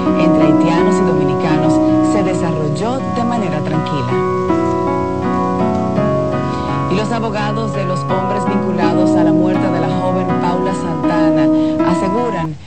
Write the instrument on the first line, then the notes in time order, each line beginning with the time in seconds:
harp
Already playing: A3 B3 C#4
0.06 F#3 D#4
0.41 E4
0.78 F#3 F#4
1.16 F#3
1.50 B2 D#4
1.88 F#3
2.25 B2
2.99 F#3
3.36 B2
3.73 B2 B3
4.10 F#3 F#4
4.48 B2 E4
4.87 C#4
5.22 F#3 B3
5.59 B2 A3
5.96 C#3 G#3
6.32 C#3 B3
6.68 C#3 C#4
7.38 C#3
7.73 C#3
8.09 B2 B3
8.46 G#3 C#4
8.81 B2 D#4
9.54 B2 C#4
9.91 F#3
10.28 E3 B3
10.66 E3
11.03 E3 D#4
11.79 E3 E4
12.17 E3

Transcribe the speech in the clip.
entre haitianos y dominicanos se desarrolló de manera tranquila. Y los abogados de los hombres vinculados a la muerte de la joven Paula Santana aseguran